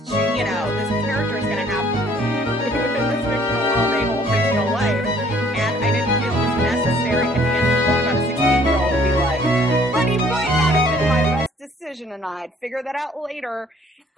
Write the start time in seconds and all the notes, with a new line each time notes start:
0.07 B3 D#4 G#4 C#6
0.11 G#1 G#2 G#3 C#5 E5
0.25 B3
0.37 G#1 G#2 G#3 B4 D#5 B5
0.50 B3 A#4 C#5 A#5
0.63 G#1 G#2 G#3 G#4 B4 G#5
0.77 B3
0.89 G#1 G#2 G#3 B4 D#5 B5
1.02 B3 A#4 C#5 A#5
1.15 G#1 G#2 G#3 G#4 B4 G#5
1.29 B3
1.41 G#1 G#2 G#3 B4 D#5 B5
1.55 B3 A#4 C#5 A#5
1.67 G#1 G#2 G#3 G#4 B4 G#5
1.80 B3
1.93 G#1 G#2 G#3 F#4 A#4 F#5
2.07 B3 E4 G#4 E5
2.15 C#4 D#4 G4
2.19 A#1 A#2 D#4 D#5
2.32 C#4
2.45 A#1 A#2 D#4 G4 A#4 G5
2.59 C#4 A#4 C#5 A#5
2.71 A#1 A#2 D#4 G#4 B4 G#5
2.84 C#4
2.97 A#1 A#2 D#4 G4 A#4 G5
3.10 C#4 D#4 G4 D#5
3.23 A#1 A#2 D#4 G4 A#4 G5
3.36 C#4
3.49 A#1 A#2 D#4
3.63 C#4
3.75 A#1 A#2 D#4
3.88 C#4
4.01 A#1 A#2 D#4
4.14 C#4
4.23 G#1 B3 D#4 G#4
4.27 G#2 G#3 C#5 E5 C#6
4.40 B3
4.52 G#1 G#2 G#3 B4 D#5 B5
4.66 B3 A#4 C#5 A#5
4.78 G#1 G#2 G#3 G#4 B4 G#5
4.92 B3
5.04 G#1 G#2 G#3 B4 D#5 B5
5.17 B3 A#4 C#5 A#5
5.29 G#1 G#2 G#3 G#4 B4 G#5
5.42 B3
5.56 G#1 G#2 G#3 C#5 E5 C#6
5.68 B3 B4 D#5 B5
5.81 G#1 G#2 G#3 A#4 C#5 A#5
5.93 B3
6.06 G#1 G#2 G#3 G#4 B4 G#5
6.19 B3 F#4 A#4 F#5
6.29 G#3 B3 E4 G#4 E5
6.33 E1 E2 G#4
6.45 B3
6.58 E1 E2 G#3 G#4 B4 G#5
6.70 B3 B4 D#5 B5
6.83 E1 E2 G#3 A#4 C#5 A#5
6.96 B3
7.09 E1 E2 G#3 G#4 B4 G#5
7.22 B3 E4 G#4 E5
7.35 E1 E2 G#3 G#4 B4 G#5
7.48 B3
7.61 E1 E2 G#3
7.74 B3
7.87 E1 E2 G#3
8.00 B3
8.13 E1 E2 G#3
8.26 B3
8.35 C#2 C#3 C#4 E4 F#4 D#5 D#6
8.39 C#3 F#5
8.65 E4 C#5 E5 C#6
8.78 B4 D#5 B5
8.90 C#2 C#3 E4 A#4 C#5 A#5
9.16 E4 C#5 E5 C#6
9.29 B4 D#5 B5
9.38 B1 D#4 F#4 C#6
9.43 B2 D#4 C#5 E5
9.68 D#4 B4 D#5 B5
9.94 B1 B2 D#4 C#5 E5 C#6
10.19 D#4 D#5 F#5 D#6
10.33 E5 G#5 E6
10.42 C4 D#4 G#4 F#6
10.46 D#2 D#3 G#4 F#5 C6
10.72 G#4 D#5 F#5 D#6
10.85 C#5 E5 C#6
10.98 D#2 D#3 G#4 C5 D#5 C6
11.24 G#4 D#5 F#5 D#6
11.36 C#5 E5 C#6